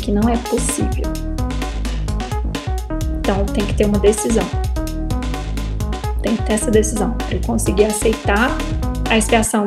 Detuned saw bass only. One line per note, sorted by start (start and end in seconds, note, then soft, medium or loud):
0.00 0.19 G#1 loud
0.22 0.32 G#1 loud
0.57 0.66 G#1 loud
1.04 1.35 D#1 medium
1.38 1.70 G#1 loud
1.73 2.05 G#1 loud
2.08 2.18 G#1 loud
2.44 2.53 G#1 loud
2.90 3.21 D#1 medium
3.25 3.56 G#1 loud
3.60 3.91 F#1 medium
3.94 4.04 G#1 loud
4.29 4.39 G#1 loud
4.76 5.07 D#1 medium
5.10 5.42 G#1 loud
5.46 5.77 G#1 loud
5.80 5.90 G#1 loud
6.15 6.25 G#1 loud
6.62 6.93 D#1 medium
6.96 7.28 G#1 loud
7.32 7.63 G#1 loud
7.66 7.76 G#1 loud
8.01 8.10 G#1 loud
8.48 8.79 D#1 medium
8.83 9.14 G#1 loud
9.18 9.45 G#1 loud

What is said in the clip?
que não é possível. Então tem que ter uma decisão. Tem que ter essa decisão para eu conseguir aceitar a expiação,